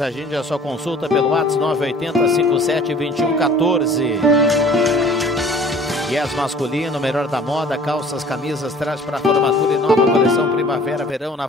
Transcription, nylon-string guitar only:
1.11 2.15 G4 medium
2.15 3.24 F4 medium
3.19 4.19 D#4 medium
4.23 4.76 D4 medium
4.74 6.21 F4 medium
9.25 9.89 G4 medium
9.89 9.97 A4 medium
9.97 10.06 G4 medium
10.07 10.15 F4 medium
10.15 10.24 G4 medium
10.25 11.10 F4 medium

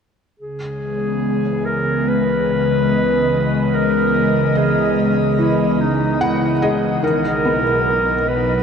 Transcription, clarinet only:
0.40 1.67 G#4 medium
1.65 2.10 A#4 medium
2.08 3.76 B4 loud
3.74 4.59 A#4 medium
4.57 5.12 G#4 medium
5.39 5.82 E4 medium
5.80 6.23 D#4 medium
6.21 6.83 E4 medium
7.04 8.30 A#4 loud
8.28 8.62 B4 medium

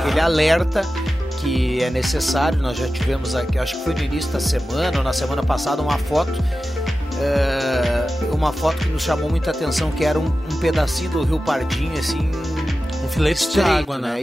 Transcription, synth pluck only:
0.23 0.33 A3 medium
0.34 0.47 C4 medium
0.59 0.70 E4 medium
0.83 0.90 E4 medium
0.96 1.06 E4 loud
1.20 1.30 G4 loud
1.44 1.54 E4 loud
1.68 1.78 A3 medium
1.79 1.91 E3 medium
2.04 2.15 C4 medium
2.17 2.27 E4 medium
2.28 2.40 C4 loud
2.41 2.51 D4 loud
2.65 2.75 D4 medium
2.76 2.89 F4 medium
3.01 3.12 A4 medium
3.25 3.32 A4 medium
3.38 3.48 A4 loud
3.62 3.72 C5 loud
3.86 3.96 A4 loud
4.10 4.20 D4 medium
4.22 4.34 F4 medium
4.46 4.57 A4 medium
4.70 4.77 A4 medium
4.83 4.93 A4 loud
5.07 5.17 C5 loud
5.31 5.41 A4 loud
5.55 5.65 D4 medium
5.66 5.79 F4 medium
5.91 6.02 A4 medium
6.15 6.22 A4 medium
6.27 6.38 A4 loud
6.52 6.62 C5 loud
6.76 6.86 A4 loud
7.00 7.10 D4 medium
7.12 7.24 F4 medium
7.36 7.47 A4 medium
7.60 7.67 A4 medium
7.73 7.84 A4 loud
7.97 8.07 C5 loud
8.21 8.31 A4 loud
8.46 8.56 D4 medium
8.57 8.69 F4 medium
8.81 8.93 A4 medium
9.05 9.12 A4 medium
9.18 9.29 A4 loud
9.43 9.53 C5 loud
9.67 9.77 A4 loud
9.91 10.01 D4 medium
10.02 10.14 F4 medium
10.26 10.38 E4 medium
10.50 10.57 E4 medium
10.63 10.74 E4 loud
10.87 10.98 G4 loud
11.12 11.22 E4 loud
11.36 11.46 A3 medium
11.47 11.60 C4 medium
11.71 11.83 E4 medium
11.96 12.03 E4 medium
12.09 12.19 E4 loud
12.33 12.43 G4 loud
12.57 12.67 E4 loud
12.81 12.91 A3 medium
12.93 13.05 C4 medium
13.17 13.28 E4 medium
13.41 13.48 E4 medium
13.54 13.64 E4 loud
13.78 13.85 G4 loud

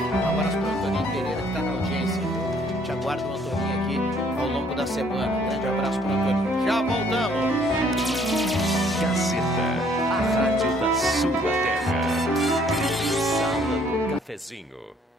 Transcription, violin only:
0.00 0.10 B5 medium
0.11 0.23 G5 medium
0.22 0.44 E5 medium
0.42 0.55 F#5 soft
0.53 0.63 G5 medium
0.63 0.85 A5 soft
0.84 0.93 G5 soft
0.94 0.98 C6 medium
1.04 1.12 B5 soft
1.25 1.35 A5 soft
1.36 1.78 F#5 soft
1.78 2.22 F#5 soft
2.23 3.29 E5 soft
3.53 3.92 G3 medium
3.95 4.15 B3 medium
4.16 4.36 C4 soft
4.36 4.47 D4 medium
4.47 4.55 B3 soft
4.69 4.73 C4 soft
4.80 4.84 B3 soft
4.89 4.97 A3 soft
5.10 5.14 G3 soft
5.19 5.64 A3 medium
5.63 6.04 G3 medium
6.04 6.45 G3 medium
6.46 6.87 C4 medium
6.88 7.31 F#5 soft
7.29 7.72 E5 medium
7.71 8.11 D#5 medium
8.11 8.55 D#5 medium
8.54 8.76 E5 medium
8.74 8.96 D5 medium
8.95 9.17 E5 medium
9.16 9.38 F#5 medium
9.36 9.77 G5 medium
9.78 10.18 G5 soft
10.20 10.98 E5 medium
11.02 11.81 C5 medium
11.85 13.48 G4 medium
13.52 14.19 A4 medium

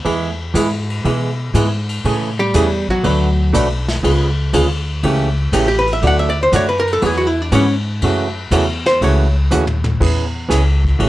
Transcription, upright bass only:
0.05 0.53 E2 medium
0.54 1.03 G#2 medium
1.05 1.53 B2 medium
1.54 2.03 G#2 medium
2.04 2.53 A2 medium
2.54 3.03 E2 medium
3.05 3.53 D2 medium
3.54 4.03 B1 loud
4.04 4.52 C#2 medium
4.53 5.02 D2 medium
5.03 5.52 C#2 medium
5.52 6.01 A1 medium
6.02 6.51 D2 medium
6.52 7.01 F#2 loud
7.03 7.51 E2 medium
7.52 8.00 G#2 medium
8.02 8.50 F#2 medium
8.51 8.99 E2 medium
9.01 9.49 C#2 medium
9.51 9.99 D#2 medium
10.01 10.49 E2 medium
10.50 10.98 C#2 medium
11.00 11.08 A1 medium

